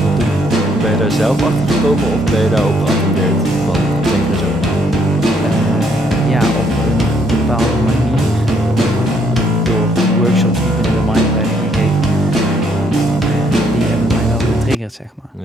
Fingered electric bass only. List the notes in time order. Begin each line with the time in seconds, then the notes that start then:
Already playing: G1
0.21 G1
0.50 G1
0.79 G1
1.09 A#1
1.39 A#1
1.68 C2
1.97 C2
2.28 G1
2.58 G1
2.86 G1
3.16 G1
3.46 A#1
3.75 A#1
4.04 C2
4.33 C2
4.63 G1
4.93 G1
5.21 G1
5.51 G1
5.81 A#1
6.11 A#1
6.40 C2
6.70 C#2
7.00 D1
7.29 D1
7.59 D1
7.88 D1
8.17 F1
8.48 F1
8.77 G1
9.07 A#1
9.36 A1
9.66 A1
9.96 A1
10.25 A1
10.54 C#2
10.84 C#2
11.14 D2
11.44 A1
11.74 G1
12.04 G1
12.32 G1
12.62 G1
12.91 A#1
13.22 A#1
13.51 C2
13.81 C2
14.10 D1
14.40 D1
14.69 D1